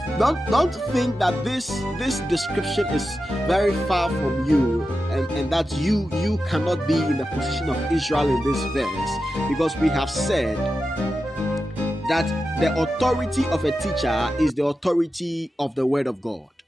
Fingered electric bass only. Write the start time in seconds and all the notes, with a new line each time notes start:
0.05 D2
0.86 A1
1.68 G1
2.48 G#1
2.89 B1
3.29 C2
3.69 C2
4.09 D2
4.49 D#2
4.89 F2
5.29 D2
5.70 D#2
6.11 F2
6.51 G2
7.32 D2
8.13 C2
8.94 G1
9.74 C2
10.15 D2
10.55 C2
10.96 A#1
11.36 G#1
12.17 D#2
12.99 F1
13.79 C2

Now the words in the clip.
don't don't think that this this description is very far from you and, and that you you cannot be in the position of Israel in this verse, because we have said that the authority of a teacher is the authority of the word of God.